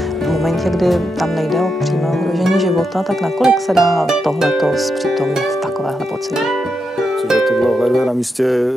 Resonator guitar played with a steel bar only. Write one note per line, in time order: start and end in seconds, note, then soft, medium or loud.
2.46 3.39 D5 medium
3.44 3.53 G5 medium
3.77 4.09 F5 medium
4.09 4.17 D5 medium
4.41 5.40 C5 medium
5.36 5.96 D5 medium
6.36 7.05 B4 medium
7.05 7.30 A4 medium
7.30 8.08 C5 medium